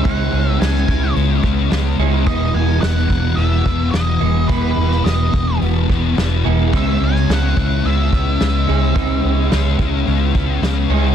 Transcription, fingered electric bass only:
\new Staff \with { instrumentName = "Fingered electric bass" } { \clef bass \time 4/4 \key cis \minor \tempo 4 = 108 cis,8 cis,8 cis,8 r8 cis,8 r8 cis,8 cis,8 | r8 e,,8 e,,8 r8 e,,8 e,,8 e,,8 e,,8 | e,,8 e,,8 e,,8 e,,8 e,,8 e,,8 e,,8 e,,8 | cis,8 cis,8 cis,8 cis,8 cis,8 cis,8 cis,8 cis,8 |
r8 cis,8 cis,8 cis,8 cis,8 r8 cis,8 cis,8 | }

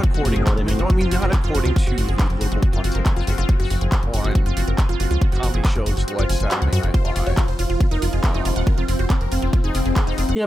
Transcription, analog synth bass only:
\new Staff \with { instrumentName = "Analog synth bass" } { \clef bass \time 4/4 \key ges \lydian \tempo 4 = 139 r16 ges,,16 ges,,16 ges,,16 r16 ges,,16 ges,,16 ges,,16 r16 ges,,16 ges,,16 ges,,16 r16 ges,,16 ges,,16 des,16 | r16 ges,,16 ges,,16 ges,,16 r16 ges,,16 ges,,16 ges,,16 r16 ges,,16 ges,,16 ges,,16 r16 ges,,16 ges,,16 ges,,16 | r16 ges,,16 ges,,16 ges,,16 r16 ges,,16 ges,,16 ges,,16 r16 ges,,16 ges,,16 ges,,16 r16 ges,,16 ges,,16 des,16 | r16 ges,,16 ges,,16 ges,,16 r16 ges,,16 ges,,16 ges,,16 r16 ges,,16 ges,,16 ges,,16 r16 des,16 ges,16 ges,,16 |
r16 f,,16 f,,16 f,,16 r16 f,,16 f,,16 f,,16 r16 f,,16 f,,16 f,,16 r16 f,,16 f,,16 ees,,16 | r16 f,,16 f,,16 f,,16 r16 f,,16 f,,16 f,,16 r16 f,,16 f,,16 f,,16 r16 f,,16 f,,16 f,,16 | }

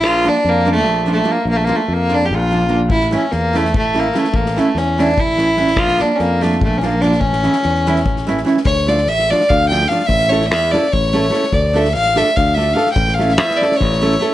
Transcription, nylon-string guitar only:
\new Staff \with { instrumentName = "Nylon-string guitar" } { \time 7/8 \tempo 4 = 146 r8 <f bes d' f'>8 r8 <f bes d' f'>8 r8 <f bes d' f'>8 <f bes d' f'>8 | r8 <f bes d' f'>8 r8 <f bes d' f'>8 r8 <f bes d' f'>8 <f bes d' f'>8 | r8 <e a cis' e'>8 r8 <e a cis' e'>8 r8 <e a cis' e'>8 <e a cis' e'>8 | r8 <e a cis' e'>8 r8 <e a cis' e'>8 r8 <e a cis' e'>8 <e a cis' e'>8 |
r8 <f bes d' f'>8 r8 <f bes d' f'>8 r8 <f bes d' f'>8 <f bes d' f'>8 | r8 <e a cis' e'>8 r8 <e a cis' e'>8 r8 <e a cis' e'>8 <e a cis' e'>8 | r8 <f a d' f'>8 r8 <f a d' f'>8 r8 <f a d' f'>8 <f a d' f'>8 | r8 <a cis' e' a'>8 r8 <a cis' e' a'>8 r8 <a cis' e' a'>8 <a cis' e' a'>8 |
r8 <a d' f' a'>8 r8 <a d' f' a'>8 r8 <a d' f' a'>8 <a d' f' a'>8 | r8 <a cis' e' a'>8 r8 <a cis' e' a'>8 r8 <a cis' e' a'>8 <a cis' e' a'>8 | }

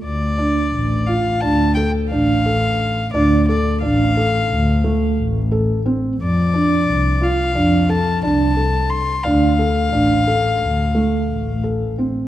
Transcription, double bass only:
\new Staff \with { instrumentName = "Double bass" } { \clef bass \time 9/8 \key d \minor \tempo 4. = 59 d,4 a,,4 d,4 a,,4. | d,4 a,,4 d,4 a,,4. | f,4 c,4 f,4 c,4. | d,4 a,,4 d,4 a,,4. | }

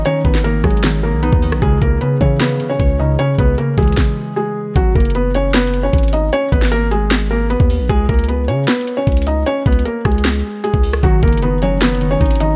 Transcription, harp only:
\new Staff \with { instrumentName = "Harp" } { \clef bass \time 4/4 \key gis \minor \tempo 4 = 153 <dis dis'>4 dis8 fis8 dis8 dis8 dis'8 dis8 | cis4 cis8 e8 cis8 cis8 cis''8 cis8 | cis4 cis8 e2~ e8 | r1 |
r1 | r1 | r1 | dis4 dis8 fis8 dis8 dis8 dis'8 dis8 | }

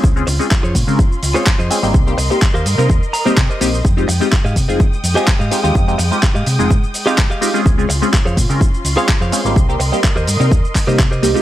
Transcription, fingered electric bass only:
\new Staff \with { instrumentName = "Fingered electric bass" } { \clef bass \time 4/4 \key f \minor \tempo 4 = 126 des,8 des,16 r8 f,16 bes,16 des16 r8 des,16 r8 f,16 r16 aes,,16 | c,8 c,16 r8 ees,16 g,16 c16 ees,16 r8. c16 r16 bes,,8 | f,8 f,16 r8 aes,16 c16 f,,16 r8 f,16 r8 aes,16 r16 ees,16 | r8 f,16 r8 aes,16 c16 f,,16 aes,16 r4. r16 |
des,8 des,16 r8 f,16 bes,16 des16 r8 des,16 r8 f,16 r16 aes,,16 | c,8 c,16 r8 ees,16 g,16 c16 ees,16 r8 c8. c,16 r16 | }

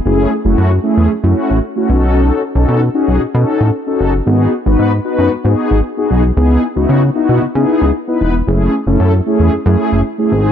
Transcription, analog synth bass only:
\new Staff \with { instrumentName = "Analog synth bass" } { \clef bass \time 4/4 \key fis \dorian \tempo 4 = 114 fis,,8 r16 fis,,16 fis,8 r16 e,16 fis,16 fis,16 r16 a,,16 r8 b,,8~ | b,,8 r16 b,,16 b,8 r16 b,,16 b,16 b,16 r16 a,16 r8 fis,,8 | gis,,8 r16 gis,,16 gis,8 r16 fis,16 gis,16 gis,16 r16 gis,,16 r8 b,,8 | cis,8 r16 cis,16 cis8 r16 b,16 cis16 cis16 r16 cis,16 r8 e,,8 |
fis,,8 r16 fis,,16 fis,8 r16 e,16 fis,16 fis,16 r16 fis,,16 r8 gis,,8 | }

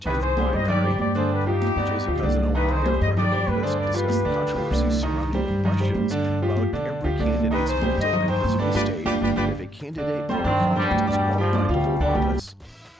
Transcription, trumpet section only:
\new Staff \with { instrumentName = "Trumpet section" } { \time 4/4 \key c \minor \tempo 4 = 193 <g' b'>8 <aes' c''>4 <c'' ees''>8 <g' d''>4 <g' d''>8 <aes' c''>8 | <g' b'>8 <ees' g'>2. r8 | <g' b'>8 <aes' c''>4 <c'' ees''>8 <g' d''>4 <g' b'>8 <aes' c''>8 | <b' d''>8 <g' b'>2. r8 |
r1 | r1 | <g' b'>8 <aes' c''>4 <c'' ees''>4 <aes' c''>4 <g' b'>8 | <g' b' d''>8 r8 <g' b' d''>8 <g' b' d''>8 <g' b' d''>8 r4. |
r1 | r1 | }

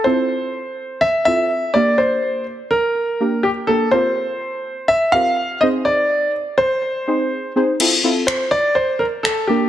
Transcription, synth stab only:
\new Staff \with { instrumentName = "Synth stab" } { \time 4/4 \key f \major \tempo 4 = 124 <c' e' f' a'>4 r4. <c' e' f' a'>8 r8 <bes d' g' bes'>8~ | <bes d' g' bes'>4 r4. <bes d' g' bes'>8 r8 <bes d' g' bes'>8 | <c' f' g' bes'>4 r4. <c' f' g' bes'>8 r8 <c' ees' aes' c''>8~ | <c' ees' aes' c''>4 r4. <c' ees' aes' c''>8 r8 <c' ees' aes' c''>8 |
<c' e' f' a'>8 <c' e' f' a'>4 r2 <bes d' g' bes'>8 | }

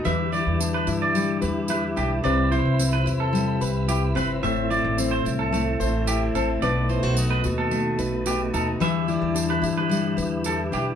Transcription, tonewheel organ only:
<<
  \new Staff \with { instrumentName = "Tonewheel organ" } { \time 4/4 \key e \phrygian \tempo 4 = 110 e'1 | e'1 | e'1 | dis'1 |
e'1 | }
  \new Staff \with { instrumentName = "Tonewheel organ" } { \clef bass \time 4/4 \key e \phrygian << { g1 | b'1 | a1~ | a1 |
g1 | } \\ { d1 | c1~ | c1 | b,1 |
d1 | } >> }
>>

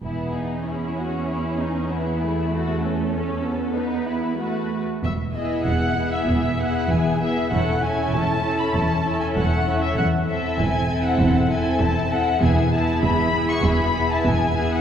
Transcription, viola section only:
\new Staff \with { instrumentName = "Viola section" } { \time 4/4 \key e \major \tempo 4 = 98 b4 cis'2 b8 a8~ | a4 cis'8 b4. a8 r8 | r8 <b e'>4 <b e'>4 <b e'>4 <b e'>8 | <cis' e'>8 <cis' e'>4 <cis' e'>4 <cis' e'>4 <cis' e'>8 |
r8 <c' e'>4 <c' e'>4 <c' e'>4 <c' e'>8 | <b e'>8 <b e'>4 <b e'>4 <b e'>4 <b e'>8 | }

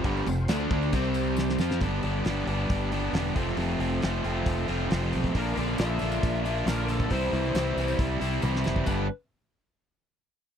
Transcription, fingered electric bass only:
\new Staff \with { instrumentName = "Fingered electric bass" } { \clef bass \time 4/4 \key f \lydian \tempo 4 = 136 g,,8 f,,8 d,8 d,8 c,4. f,8 | g,,8 g,,8 g,,8 g,,8 g,,4 e,,8 f,,8 | f,,8 f,,8 f,,8 f,,8 f,,8 f,,8 f,,8 b,,8 | bes,,8 bes,,8 bes,,8 bes,,8 bes,,4 bes,,4 |
c,8 c,8 c,8 c,8 c,8 c,8 c,8 fis,,8 | g,,8 r2. r8 | }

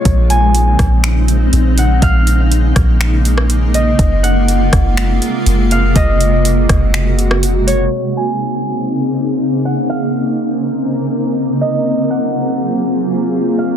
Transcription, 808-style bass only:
\new Staff \with { instrumentName = "808-style bass" } { \clef bass \time 4/4 \key bes \minor \tempo 4 = 122 bes,,4. bes,,4. bes,,4 | bes,,4. bes,,2~ bes,,8 | ges,,4. ges,,4 r8 ges,,4 | ges,,4. ges,,2~ ges,,8 |
r1 | r1 | r1 | }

